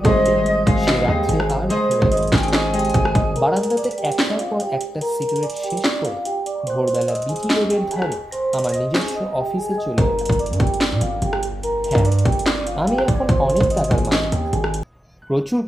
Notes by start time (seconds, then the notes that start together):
Already playing: A#4 D5
0.03 G#1 D#2 C3 G#3 G#4 C5 D#5 C6, kick, closed hi-hat
0.25 C5 C6, closed hi-hat
0.36 G#3 G#4 C5 D#5
0.46 D#5 D#6, closed hi-hat
0.66 G#1 G#3 G#4 C5 D#5 F5 G#5, kick, closed hi-hat
0.87 D#5 D#6, snare, clap, closed hi-hat
1.07 D#2 G#3 G4 G#4 C5 D#5 G5
1.29 G#1 G#4 G#5, closed hi-hat
1.40 cross-stick
1.50 closed hi-hat
1.69 G#3 G#4 C5 D#5 C6, closed hi-hat
1.91 C5 C6, closed hi-hat
2.02 G#1, kick
2.12 D#5 D#6, closed hi-hat
2.17 closed hi-hat
2.23 closed hi-hat
2.27 closed hi-hat
2.32 G#1 G#4 G5 G#5, kick, snare, clap, closed hi-hat
2.38 closed hi-hat
2.43 closed hi-hat
2.48 closed hi-hat
2.53 D#5 G#5 D#6, cross-stick, snare, clap, closed hi-hat
2.73 G#3 G4 G#4 C5 D#5 G5, closed hi-hat
2.79 closed hi-hat
2.85 closed hi-hat
2.90 closed hi-hat
2.94 G#1 G#4 G#5, kick, closed hi-hat
3.05 cross-stick
3.15 G#1 D#5 D#6, kick, closed hi-hat
3.36 A#4 A#5, closed hi-hat
3.56 A#4 A#5, closed hi-hat
3.63 closed hi-hat
3.70 closed hi-hat
3.77 D5 D6, closed hi-hat
3.84 closed hi-hat
3.91 closed hi-hat
3.98 G4 G5, closed hi-hat
4.05 closed hi-hat
4.12 closed hi-hat
4.19 D5 D6, snare, clap, closed hi-hat
4.39 F4 F5, closed hi-hat
4.60 G4 G5, closed hi-hat
4.81 closed hi-hat
5.01 A#4 A#5, closed hi-hat
5.22 A#4 A#5, closed hi-hat
5.29 closed hi-hat
5.36 closed hi-hat
5.43 D5, closed hi-hat
5.50 closed hi-hat
5.57 closed hi-hat
5.63 G4 G5, closed hi-hat
5.70 closed hi-hat
5.77 closed hi-hat
5.84 D5 D6, snare, clap, closed hi-hat
6.05 F4 F5, closed hi-hat
6.25 G4 G5, closed hi-hat
6.46 D5 D6, closed hi-hat
6.67 C5 C6, closed hi-hat
6.87 C5 C6, closed hi-hat
6.94 closed hi-hat
7.01 closed hi-hat
7.08 D#5 D#6, closed hi-hat
7.15 closed hi-hat
7.22 closed hi-hat
7.29 G#4 G#5, closed hi-hat
7.36 closed hi-hat
7.43 closed hi-hat
7.50 D#5 D#6, snare, clap, closed hi-hat
7.70 G4 G5, closed hi-hat
7.91 G#4 G#5, closed hi-hat
8.02 cross-stick
8.12 closed hi-hat
8.32 C5 C6, closed hi-hat
8.53 C5, closed hi-hat
8.59 closed hi-hat
8.64 closed hi-hat
8.69 closed hi-hat
8.74 D#5 D#6, closed hi-hat
8.94 G#4 G#5, snare, clap, closed hi-hat, open hi-hat
9.01 closed hi-hat
9.08 closed hi-hat
9.15 D#5 D#6
9.36 G4 G5
9.57 G#4 G#5
9.77 D#5 D#6
9.98 G1 A#4 A#5, kick, closed hi-hat
10.19 closed hi-hat
10.25 closed hi-hat
10.30 G1, kick, closed hi-hat
10.39 D5 D6, closed hi-hat
10.46 closed hi-hat
10.50 G2, closed hi-hat
10.60 G1 G4 G5, kick, closed hi-hat
10.67 closed hi-hat
10.74 closed hi-hat
10.81 D5 D6, snare, clap, closed hi-hat
10.92 A#2
11.01 G1 F4 F5, closed hi-hat
11.22 G1 G4 G5, closed hi-hat
11.33 cross-stick
11.43 closed hi-hat
11.63 A#4 A#5, closed hi-hat
11.84 A#4 A#5, closed hi-hat
11.91 closed hi-hat
11.95 G2, kick, closed hi-hat
12.05 D5 D6, closed hi-hat
12.12 closed hi-hat
12.19 closed hi-hat
12.25 G1 G4 G5, kick, closed hi-hat
12.32 closed hi-hat
12.39 closed hi-hat
12.46 D5 D6, snare, clap, closed hi-hat
12.67 F4 F5, closed hi-hat
12.87 G4 G5, closed hi-hat
12.98 cross-stick
13.08 G1 D5 D6, kick, closed hi-hat
13.29 G#1 C5 C6, kick, closed hi-hat
13.49 C5 C6, closed hi-hat
13.56 closed hi-hat
13.61 G#1, kick, closed hi-hat
13.70 D#5 D#6, closed hi-hat
13.77 closed hi-hat
13.84 closed hi-hat
13.91 G#1 G#4 G#5, kick, closed hi-hat
13.98 closed hi-hat
14.05 closed hi-hat
14.12 D#5 D#6, snare, clap, closed hi-hat
14.32 D#2 G4 G5, closed hi-hat
14.53 G#1 G#4 G#5, closed hi-hat
14.64 cross-stick
14.74 closed hi-hat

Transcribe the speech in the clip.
পড়তেই সে রাত্রে আর ঘুম এলো না। বারান্দাতে একটার পর একটা সিগারেট শেষ করে ভোরবেলা বিটি রোডের ধারে আমার নিজস্ব অফিসে চলে এলাম। হ্যাঁ আমি এখন অনেক টাকার মালিক, প্রচুর